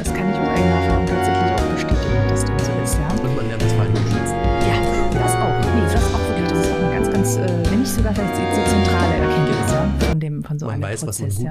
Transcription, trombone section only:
X:1
M:4/4
L:1/8
Q:"Swing" 1/4=118
K:Ebm
V:1 name="Trombone section"
[B,DG]4 [B,DG]2 [G,B,E] [E,G,D]- | [E,G,D]6- [E,G,D] z | [B,DF]4 [B,DG]2 [D,F,A,] [C=D=G]- | [C=D=G]6- [CDG] z |
[^A,F^F]4 [A,^DF]2 [^F,A,D] [=F,_A,=D] |]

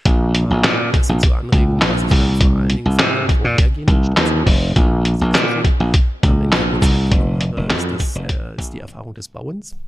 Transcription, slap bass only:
X:1
M:4/4
L:1/16
Q:1/4=102
K:Bbm
V:1 name="Slap bass" clef=bass
B,,,3 B,,, B,,2 z B,,, z2 D,,2 B,,,2 C,,2- | C,,3 C,, C,2 z B,, z2 C,,2 E,,2 F,,,2 | B,,,3 B,,, B,,2 z B,,, z2 D,,2 B,,,2 C,,2 | F,,,3 F,,, F,,2 z F,,, z2 B,,,2 A,,,2 C,,2 |]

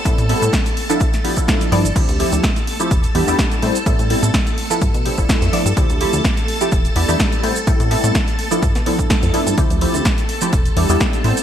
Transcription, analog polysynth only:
X:1
M:4/4
L:1/16
Q:"Swing 16ths" 1/4=126
K:Ddor
V:1 name="Analog polysynth"
[G,B,CEA]2 [G,B,CEA]2 z3 [F,B,DEA] z2 [F,B,DEG] [F,B,DEA]3 [F,B,DEd] z | [F,A,CEG]2 [F,A,CEG]2 z3 [F,A,CEG] z2 [G,B,DEG] [G,B,DEG]3 [G,B,CEc] z | [G,B,CEA]2 [G,B,CEA]2 z3 [F,B,DEA] z2 [F,B,DEG] [F,B,DEA]3 [F,B,DEd] z | [F,A,CEG]2 [F,A,CEG]2 z3 [F,A,CEG] z2 [G,B,DEG] [G,B,DEG]3 [G,B,CEc] z |
[G,B,CEA]2 [G,B,CEA]2 z3 [F,B,DEA] z2 [F,B,DEA]4 [F,B,DEA]2 | [F,A,CEG]2 [F,A,CEG]2 z3 [F,A,CEG] z2 [G,B,DEG] [G,B,DEG]3 [G,B,CEc] z |]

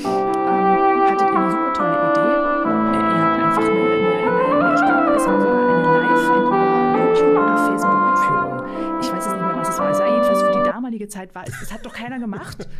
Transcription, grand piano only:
X:1
M:3/4
L:1/16
Q:1/4=69
K:C
V:1 name="Grand piano"
[C,,C,] E C E C E C E F E C E | [A,,,A,,] C E, C E C E, C D C E C | [G,,,G,,] B, E, B, E B, E, B, F,, D A, D | [G,,,G,,] C G, C E C G, C G,, B, G, B, |]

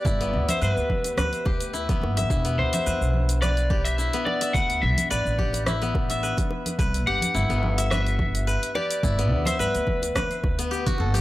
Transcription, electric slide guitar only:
X:1
M:4/4
L:1/16
Q:"Swing 16ths" 1/4=107
K:G
V:1 name="Electric slide guitar"
d3 c B8- B2 z2 | z2 c6 d3 e3 d2 | f2 e2 d4 z8 | z2 f6 e6 d2- |
d3 c B8- B2 z2 |]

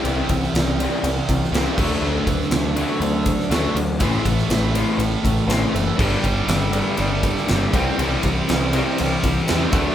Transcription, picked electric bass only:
X:1
M:4/4
L:1/8
Q:1/4=121
K:Clyd
V:1 name="Picked electric bass" clef=bass
C,, C,, C,,2 C,, C,, C,, D,, | D,, D,, D,,2 D,,2 D,, D,, | A,,, A,,, A,,,2 A,,, A,,, A,,, F,,, | G,,, G,,, G,,,2 G,,,2 G,,, C,, |
C,, C,, C,,2 C,, C,, E,, D,, |]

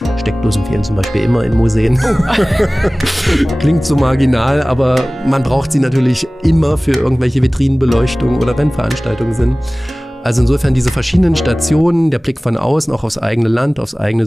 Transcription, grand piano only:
X:1
M:4/4
L:1/8
Q:"Swing 16ths" 1/4=61
K:Bbm
V:1 name="Grand piano"
[B,,B,DAc]6- [B,,B,DAc] [E,B,FGcd]- | [E,B,FGcd]6- [E,B,FGcd] z | [B,,B,DAc]6- [B,,B,DAc] [E,B,FGd] |]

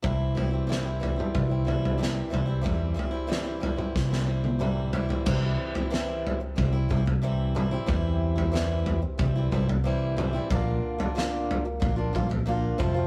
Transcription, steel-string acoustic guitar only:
X:1
M:4/4
L:1/16
Q:1/4=92
K:C
V:1 name="Steel-string acoustic guitar"
[C,E,G,CE]2 [E,G,CE] [G,CE] [C,E,G,CE] [G,CE] [E,G,CE] [G,CE]2 [G,CE] [E,G,CE]2 [C,E,G,CE]2 [E,G,CE] [G,CE] | [C,E,G,CE]2 [E,G,CE] [G,CE] [C,E,G,CE] [G,CE] [E,G,CE] [G,CE]2 [G,CE] [E,G,CE]2 [C,E,G,CE]2 [E,G,CE] [G,CE] | [C,E,G,CE]3 [G,CE] [C,E,G,CE]4 [E,G,CE] [G,CE] [E,G,CE]2 [C,E,G,CE]2 [E,G,CE] [G,CE] | [C,E,G,CE]3 [G,CE] [C,E,G,CE]4 [E,G,CE] [G,CE] [E,G,CE]2 [C,E,G,CE]2 [E,G,CE] [G,CE] |
[_B,,D,_B,DF]3 [B,DF] [B,,D,B,DF]4 [D,B,DF] [B,DF] [D,B,DF]2 [B,,D,B,DF]2 [F,,C,F,A,CF] [F,A,CF] |]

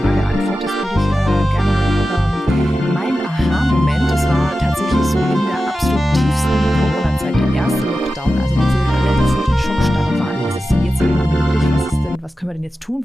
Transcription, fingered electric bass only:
X:1
M:4/4
L:1/16
Q:"Swing 16ths" 1/4=98
K:Gm
V:1 name="Fingered electric bass" clef=bass
G,,,2 z4 G,,,8 G,,, z | D,,2 z4 D,,8 D,, z | D,,2 z4 D,,8 D,, z | C,,2 z4 C,,8 C,, z |
G,,,2 z4 C,,2 D,,6 D,, z |]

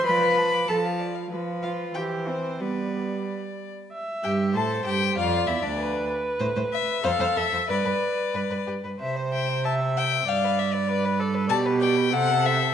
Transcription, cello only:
X:1
M:2/4
L:1/16
Q:1/4=95
K:C
V:1 name="Cello" clef=bass
B4 A2 z2 | z2 F2 G2 C2 | B,4 z4 | z2 G,,2 A,,2 G,,2 |
F,,2 E,, D,,3 z2 | A,, A,, z2 F,, F,, F,, F,, | G,, G,, z2 G,, G,, G,, G,, | C,8 |
G,,8 | [K:G] B,,4 C,4 |]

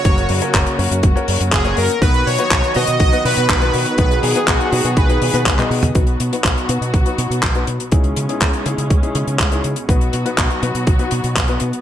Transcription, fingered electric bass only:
X:1
M:4/4
L:1/16
Q:1/4=122
K:B
V:1 name="Fingered electric bass" clef=bass
F,,,2 F,, z F,,, z F,, F,, F,,, z F,, F,, F,,,2 F,, z | B,,,2 B,, z B,,, z B,, B,, B,,, z B,, B,, B,,,2 B,, z | B,,,2 B,, z B,,, z B,, B,, B,,,2 B,, B,, B,,, z B,,2 | B,,,2 B,, z B,,, z B,, B,, B,,, z B,, B,, B,,,2 B,, z |
C,,2 C, z C,, z C, C, C,, z C, C, C,,2 C, z | B,,,2 B,, z B,,, z B,, B,, B,,, z B,, B,, B,,,2 B,, z |]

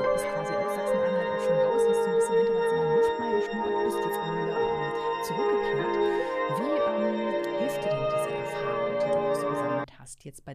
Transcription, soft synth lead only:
X:1
M:4/4
L:1/8
Q:1/4=73
K:Fdor
V:1 name="Soft synth lead"
d2 c2 B4 | A4 z A2 c | d3 e d4 |]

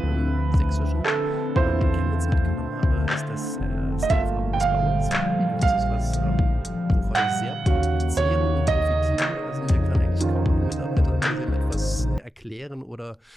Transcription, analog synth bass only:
X:1
M:4/4
L:1/16
Q:1/4=59
K:Eblyd
V:1 name="Analog synth bass" clef=bass
D,,4 z2 =E,,4 D,, D,, z2 F,,,2 | G,,,4 z2 B,,,4 G,,, G,,, z2 E,,2 | E,,4 z2 F,,4 E,, E,, z _D,, _A,,, B,,, |]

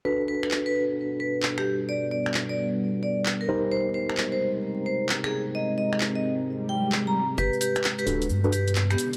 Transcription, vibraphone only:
X:1
M:4/4
L:1/16
Q:"Swing 16ths" 1/4=131
K:G
V:1 name="Vibraphone"
B z B z2 B z4 B z2 G z2 | d z d z2 d z4 d z2 _B z2 | c z c z2 c z4 c z2 _A z2 | _e z e z2 e z4 g z2 _b z2 |
[GB] z [GB] z2 [GB] z4 [GB] z2 [B,G] z2 |]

